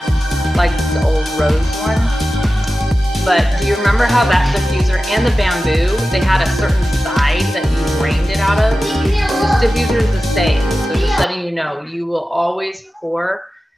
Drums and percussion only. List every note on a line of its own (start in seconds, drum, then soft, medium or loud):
0.07 kick loud
0.07 closed hi-hat medium
0.07 tambourine medium
0.21 open hi-hat medium
0.21 tambourine soft
0.30 closed hi-hat medium
0.30 open hi-hat loud
0.30 tambourine medium
0.44 snare soft
0.44 closed hi-hat soft
0.44 tambourine soft
0.54 kick loud
0.54 snare loud
0.54 closed hi-hat medium
0.54 tambourine soft
0.68 snare soft
0.68 closed hi-hat soft
0.78 closed hi-hat medium
0.78 open hi-hat loud
0.78 tambourine medium
0.92 closed hi-hat soft
0.92 tambourine soft
1.02 kick loud
1.02 closed hi-hat medium
1.02 tambourine soft
1.15 closed hi-hat soft
1.26 closed hi-hat medium
1.26 open hi-hat loud
1.26 tambourine medium
1.39 closed hi-hat soft
1.39 tambourine soft
1.49 kick loud
1.49 snare loud
1.49 closed hi-hat medium
1.49 tambourine medium
1.63 snare soft
1.63 closed hi-hat soft
1.63 tambourine soft
1.73 closed hi-hat medium
1.73 open hi-hat loud
1.73 tambourine medium
1.86 closed hi-hat soft
1.86 tambourine soft
1.96 kick loud
1.96 closed hi-hat medium
1.96 tambourine medium
2.10 snare soft
2.10 closed hi-hat soft
2.10 tambourine soft
2.20 snare soft
2.20 closed hi-hat medium
2.20 open hi-hat medium
2.20 tambourine medium
2.33 closed hi-hat soft
2.33 tambourine soft
2.43 kick loud
2.43 snare loud
2.43 closed hi-hat medium
2.43 tambourine medium
2.57 snare soft
2.57 closed hi-hat soft
2.67 closed hi-hat medium
2.67 open hi-hat loud
2.67 tambourine medium
2.81 closed hi-hat soft
2.81 tambourine soft
2.91 kick loud
2.91 closed hi-hat medium
2.91 open hi-hat medium
2.91 tambourine soft
3.04 closed hi-hat soft
3.04 tambourine soft
3.15 snare soft
3.15 closed hi-hat medium
3.15 open hi-hat loud
3.15 tambourine medium
3.28 closed hi-hat soft
3.28 tambourine soft
3.38 kick loud
3.38 snare loud
3.38 closed hi-hat medium
3.38 tambourine soft
3.52 closed hi-hat soft
3.52 tambourine soft
3.62 closed hi-hat medium
3.62 open hi-hat medium
3.62 tambourine medium
3.75 closed hi-hat soft
3.75 tambourine soft
3.85 kick loud
3.85 closed hi-hat medium
3.85 tambourine soft
3.99 open hi-hat medium
3.99 tambourine soft
4.09 closed hi-hat medium
4.09 open hi-hat medium
4.09 tambourine medium
4.22 snare soft
4.22 closed hi-hat soft
4.22 tambourine soft
4.32 kick loud
4.32 snare loud
4.32 closed hi-hat medium
4.32 tambourine medium
4.46 snare soft
4.46 closed hi-hat soft
4.56 closed hi-hat medium
4.56 open hi-hat loud
4.56 tambourine medium
4.69 closed hi-hat soft
4.69 tambourine soft
4.80 kick loud
4.80 closed hi-hat medium
4.80 tambourine medium
4.93 closed hi-hat soft
5.03 closed hi-hat medium
5.03 open hi-hat medium
5.03 tambourine medium
5.17 closed hi-hat soft
5.17 tambourine soft
5.27 kick loud
5.27 snare loud
5.27 closed hi-hat medium
5.27 closed hi-hat loud
5.27 tambourine soft
5.40 snare medium
5.40 closed hi-hat soft
5.40 tambourine soft
5.51 closed hi-hat medium
5.51 open hi-hat medium
5.51 tambourine medium
5.63 closed hi-hat soft
5.63 tambourine soft
5.75 kick loud
5.75 closed hi-hat medium
5.75 tambourine soft
5.87 snare soft
5.87 open hi-hat medium
5.87 tambourine soft
5.98 cross-stick medium
5.98 snare soft
5.98 closed hi-hat medium
5.98 open hi-hat loud
5.98 tambourine medium
6.11 closed hi-hat soft
6.11 tambourine soft
6.21 kick loud
6.21 snare loud
6.21 closed hi-hat medium
6.21 tambourine soft
6.35 cross-stick medium
6.35 snare soft
6.35 closed hi-hat soft
6.35 tambourine soft
6.46 closed hi-hat medium
6.46 open hi-hat loud
6.46 tambourine medium
6.58 cross-stick medium
6.58 closed hi-hat soft
6.58 tambourine soft
6.68 kick loud
6.68 snare loud
6.68 closed hi-hat medium
6.68 tambourine medium
6.82 kick medium
6.82 snare medium
6.82 closed hi-hat medium
6.82 closed hi-hat soft
6.82 tambourine soft
6.93 snare loud
6.93 closed hi-hat medium
6.93 open hi-hat loud
6.93 tambourine medium
7.06 snare soft
7.06 closed hi-hat soft
7.06 tambourine soft
7.16 kick loud
7.16 snare loud
7.16 closed hi-hat medium
7.16 tambourine medium
7.30 closed hi-hat soft
7.30 tambourine soft
7.40 closed hi-hat medium
7.40 open hi-hat loud
7.40 tambourine medium
7.53 closed hi-hat soft
7.53 tambourine soft
7.63 kick loud
7.63 closed hi-hat medium
7.63 crash medium
7.63 tambourine soft
7.77 open hi-hat medium
7.77 tambourine soft
7.87 closed hi-hat medium
7.87 open hi-hat loud
7.87 tambourine loud
8.00 snare soft
8.00 closed hi-hat soft
8.00 tambourine soft
8.11 kick loud
8.11 snare loud
8.11 closed hi-hat medium
8.11 tambourine soft
8.24 snare soft
8.24 closed hi-hat soft
8.34 closed hi-hat medium
8.34 open hi-hat loud
8.34 tambourine medium
8.48 closed hi-hat soft
8.48 tambourine soft
8.57 kick loud
8.57 closed hi-hat medium
8.57 tambourine soft
8.71 closed hi-hat soft
8.82 closed hi-hat medium
8.82 open hi-hat loud
8.82 tambourine medium
8.95 closed hi-hat soft
8.95 tambourine soft
9.05 kick loud
9.05 snare loud
9.05 closed hi-hat medium
9.05 tambourine soft
9.18 snare soft
9.18 closed hi-hat soft
9.18 tambourine soft
9.29 closed hi-hat medium
9.29 open hi-hat loud
9.29 tambourine medium
9.42 closed hi-hat soft
9.42 tambourine soft
9.53 kick loud
9.53 closed hi-hat medium
9.53 tambourine medium
9.66 snare soft
9.66 closed hi-hat soft
9.66 tambourine soft
9.76 snare soft
9.76 closed hi-hat medium
9.76 open hi-hat loud
9.76 tambourine medium
9.89 closed hi-hat soft
9.89 tambourine soft
10.00 kick loud
10.00 snare loud
10.00 closed hi-hat medium
10.00 tambourine soft
10.13 snare medium
10.13 closed hi-hat soft
10.23 closed hi-hat medium
10.23 open hi-hat loud
10.23 tambourine medium
10.37 closed hi-hat soft
10.37 tambourine soft
10.47 kick loud
10.47 closed hi-hat medium
10.47 open hi-hat medium
10.47 tambourine soft
10.60 closed hi-hat soft
10.60 tambourine soft
10.71 snare soft
10.71 closed hi-hat medium
10.71 open hi-hat loud
10.71 tambourine loud
10.84 closed hi-hat soft
10.84 tambourine soft
10.94 kick loud
10.94 snare loud
10.94 closed hi-hat medium
10.94 tambourine medium
11.07 closed hi-hat soft
11.07 tambourine soft
11.18 closed hi-hat medium
11.18 open hi-hat loud
11.18 tambourine medium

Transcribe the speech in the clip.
like the old rose one. But do you remember how that diffuser and the bamboo, they had a certain side that you drained it out of? This diffuser is the same. So just letting you know, you will always pour